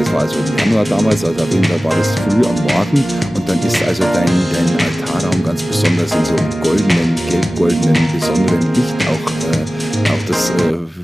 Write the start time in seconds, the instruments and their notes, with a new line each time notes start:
Already playing: analog synth pad A#3
0.06 sub bass G#1, analog synth pad C3 G#4, grand piano C4 D#4 G#4 A#4 C5, kick, closed hi-hat, shaker
0.20 shaker
0.33 open hi-hat, shaker
0.46 shaker
0.59 sub bass G#1, kick, snare, clap, closed hi-hat, shaker
0.72 shaker
0.85 sub bass G#1, open hi-hat, shaker
0.99 shaker
1.11 sub bass G#1, kick, closed hi-hat, shaker
1.25 shaker
1.38 open hi-hat, shaker
1.51 sub bass G#2, shaker
1.64 kick, snare, clap, closed hi-hat, shaker
1.78 shaker
1.90 sub bass G#2, grand piano C4 D#4 G#4 A#4 C5, open hi-hat, shaker
2.04 shaker
2.17 sub bass A#1, analog synth pad D3 F4, grand piano A#3 D4 F4 A#4 D5, kick, closed hi-hat, shaker
2.30 shaker
2.43 open hi-hat, shaker
2.57 shaker
2.69 sub bass A#1, kick, snare, clap, closed hi-hat, shaker
2.83 shaker
2.96 sub bass A#1, open hi-hat, shaker
3.09 shaker
3.22 sub bass A#1, kick, closed hi-hat, shaker
3.35 shaker
3.49 open hi-hat, shaker
3.62 sub bass A#2, shaker
3.75 kick, snare, clap, closed hi-hat, shaker
3.88 shaker
4.01 sub bass G1, grand piano A#3 D4 F4 A#4 D5, open hi-hat, shaker
4.14 shaker
4.27 sub bass G#1, analog synth pad C3 A#3 G#4, grand piano C4 D#4 G#4 A#4 C5, kick, closed hi-hat, crash, shaker
4.40 shaker
4.54 open hi-hat, shaker
4.67 shaker
4.80 sub bass G#1, kick, snare, clap, closed hi-hat, shaker
4.93 shaker
5.06 sub bass G#1, open hi-hat, shaker
5.20 shaker
5.32 sub bass G#1, kick, closed hi-hat, shaker
5.46 shaker
5.59 open hi-hat, shaker
5.72 sub bass G#2, shaker
5.85 kick, snare, clap, closed hi-hat, shaker
5.99 shaker
6.11 sub bass D2, grand piano C4 D#4 G#4 A#4 D#5, open hi-hat, shaker
6.25 shaker
6.37 sub bass D#2, analog synth pad D#3 F4, grand piano A#3 D#4 F4 A#4 D#5, kick, closed hi-hat, shaker
6.51 shaker
6.64 open hi-hat, shaker
6.78 shaker
6.90 sub bass D#2, kick, snare, clap, closed hi-hat, shaker
7.04 shaker
7.16 sub bass D#2, open hi-hat, shaker
7.30 shaker
7.43 sub bass D#2, kick, closed hi-hat, shaker
7.56 shaker
7.70 open hi-hat, shaker
7.82 sub bass D#3, shaker
7.96 grand piano A#5, kick, snare, clap, closed hi-hat, shaker
8.09 shaker
8.21 sub bass D#2, grand piano A#3 D#4 F4 A#4 D#5 F5, open hi-hat, shaker
8.35 shaker
8.48 sub bass G#1, analog synth pad C3 G#4, grand piano C4 D#4 G#4 A#4 C5, kick, closed hi-hat, shaker
8.61 shaker
8.75 open hi-hat, shaker
8.88 shaker
9.01 sub bass G#1, kick, snare, clap, closed hi-hat, shaker
9.14 shaker
9.27 sub bass G#1, open hi-hat, shaker
9.41 shaker
9.53 sub bass G#1, kick, closed hi-hat, shaker
9.67 shaker
9.80 open hi-hat, shaker
9.93 sub bass G#2, shaker
10.06 kick, snare, clap, closed hi-hat, shaker
10.19 shaker
10.32 sub bass A#1, grand piano C4 D#4 G#4 A#4 C5, open hi-hat, shaker
10.46 shaker
10.58 sub bass C2, grand piano C4 D#4 G4 A#4 C5, analog synth pad D#4, kick, closed hi-hat, shaker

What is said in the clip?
Das war also im Januar damals. Also auf jeden Fall war das früh am Morgen und dann ist also dein dein Altarraum ganz besonders in so einem goldenen, gelb-goldenen besonderen Licht auch äh, auch das äh,